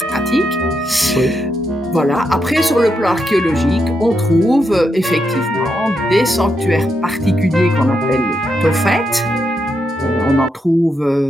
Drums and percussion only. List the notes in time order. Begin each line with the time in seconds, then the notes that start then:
0.09 maracas
0.29 maracas
0.40 maracas
0.59 maracas
0.71 low conga, maracas
0.91 maracas
1.01 high conga, low conga, maracas
1.21 high conga, maracas
1.31 maracas
1.54 maracas
1.64 maracas
1.84 high conga, maracas
1.95 maracas
2.15 high conga, maracas
2.25 low conga, maracas
2.46 maracas
2.56 maracas
2.77 maracas
2.87 maracas
3.07 maracas
3.17 low conga, maracas
3.39 maracas
3.49 high conga, low conga, maracas
3.69 high conga, maracas
3.79 maracas
4.00 maracas
4.11 maracas
4.31 high conga, maracas
4.41 maracas
4.62 high conga, maracas
4.73 low conga, maracas
4.93 maracas
5.04 maracas
5.24 maracas
5.35 maracas
5.54 maracas
5.65 low conga, maracas
5.86 maracas
5.97 high conga, low conga, maracas
6.17 high conga, maracas
6.27 maracas
6.49 maracas
6.59 maracas
6.79 high conga, maracas
6.89 maracas
7.09 high conga, maracas
7.20 low conga, maracas
7.41 maracas
7.51 maracas
7.70 maracas
7.81 maracas
8.01 maracas
8.11 low conga, maracas
8.32 maracas
8.43 high conga, low conga, maracas
8.63 high conga, maracas
8.73 maracas
8.95 maracas
9.06 maracas
9.26 high conga, maracas
9.36 maracas
9.57 high conga, maracas
9.67 low conga, maracas
9.89 maracas
9.99 maracas
10.19 maracas
10.29 maracas